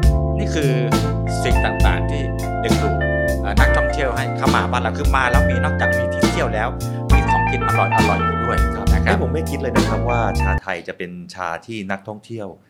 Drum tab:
HH |x-xx-xx-xx-x|x-xx-xx-xx-x|x-xx-xx-xx-x|
SD |---o-----o--|---o-----o--|---o--o--o--|
BD |o----oo-----|o----oo-----|o----oo-----|